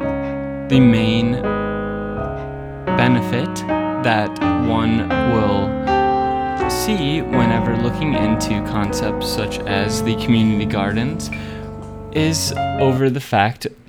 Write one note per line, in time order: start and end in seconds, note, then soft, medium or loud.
0.01 0.73 C#2 soft
0.01 0.74 C#4 medium
0.01 0.72 D#5 soft
0.01 0.71 A#5 soft
0.71 2.14 G#1 soft
0.71 1.45 B3 medium
1.44 2.90 G#3 medium
1.44 2.14 D#5 soft
1.44 2.14 B5 soft
2.17 2.89 C#2 soft
2.17 2.87 E5 soft
2.17 2.87 D#6 soft
2.87 4.39 G#2 soft
2.87 3.70 F#3 medium
3.69 4.42 D#4 medium
3.69 4.39 G#5 soft
3.69 4.39 D#6 soft
4.41 5.12 F2 soft
4.41 5.13 D4 medium
4.41 5.10 G5 soft
4.41 5.10 D#6 soft
5.10 6.59 D2 medium
5.10 5.89 C4 medium
5.87 6.61 G4 loud
5.87 6.58 A5 soft
5.87 6.58 D6 soft
6.60 7.32 B1 soft
6.60 7.33 F#4 medium
6.60 7.30 A5 soft
6.60 7.31 C#6 soft
7.33 9.67 G#1 soft
7.33 8.15 F#3 medium
8.14 9.71 D#2 soft
8.14 8.91 D#4 medium
8.90 9.70 B3 medium
9.69 12.13 G1 soft
9.69 11.32 A3 medium
10.55 12.17 D2 soft
11.32 12.13 D7 soft
12.16 12.97 F#2 soft
12.47 12.92 C#3 soft
12.56 12.80 F5 medium
12.74 12.97 G#3 soft
12.79 12.97 D#5 medium